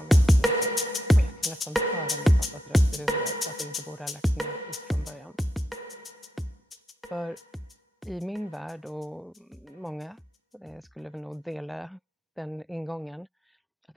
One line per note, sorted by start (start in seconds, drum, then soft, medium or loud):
0.11 kick loud
0.11 cabasa medium
0.29 kick medium
0.29 cabasa soft
0.44 cross-stick loud
0.44 cabasa soft
0.62 cabasa soft
0.78 cabasa medium
0.95 cabasa soft
1.10 kick loud
1.10 cabasa soft
1.44 cabasa medium
1.61 cabasa soft
1.76 cross-stick medium
1.76 cabasa soft
2.10 cabasa medium
2.26 kick loud
2.26 cabasa soft
2.43 cabasa soft
2.75 kick loud
2.75 cabasa medium
2.93 cabasa soft
3.08 cross-stick medium
3.08 cabasa soft
3.26 cabasa soft
3.42 cabasa medium
3.59 cabasa soft
3.75 cabasa soft
4.07 cabasa medium
4.24 kick medium
4.24 cabasa soft
4.40 cross-stick medium
4.40 cabasa soft
4.73 cabasa medium
4.90 kick medium
4.90 cabasa soft
5.06 cabasa soft
5.39 kick medium
5.39 cabasa medium
5.56 kick medium
5.56 cabasa soft
5.72 cross-stick medium
5.72 cabasa soft
5.90 cabasa soft
6.05 cabasa medium
6.23 cabasa soft
6.38 kick loud
6.38 cabasa soft
6.71 cabasa medium
6.89 cabasa soft
7.04 cross-stick medium
7.04 cabasa soft
7.37 cabasa medium
7.54 kick medium
7.54 cabasa soft
7.70 cabasa soft
8.02 kick medium
8.02 cabasa medium
8.21 cabasa soft
8.35 cross-stick medium
8.35 cabasa soft
8.54 cabasa soft
8.69 cabasa medium
8.86 cabasa soft
9.02 cabasa soft
9.35 cabasa medium
9.52 kick medium
9.52 cabasa soft
9.67 cross-stick medium
9.67 cabasa soft
9.85 cabasa soft
10.01 cabasa medium
10.18 kick medium
10.18 cabasa soft
10.34 cabasa soft
10.51 cabasa soft
10.66 kick medium
10.66 cabasa medium
10.83 kick medium
10.83 cabasa soft
10.99 cross-stick medium
10.99 cabasa soft
11.17 cabasa soft
11.33 cabasa medium
11.50 cabasa soft